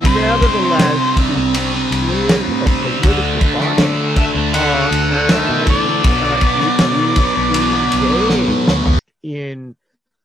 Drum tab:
RD |x-x-x-x-x-x-x-x-|x-x-x-x-x-x-x-x-|x-x-x-x-x-x-----|
SD |----o-------o---|---oo-------o---|---oo-------o-o-|
T2 |----------------|----------------|-------------o--|
FT |----------------|----------------|---------------o|
BD |o-o---o-------o-|o-o---o-------o-|o-o---o---------|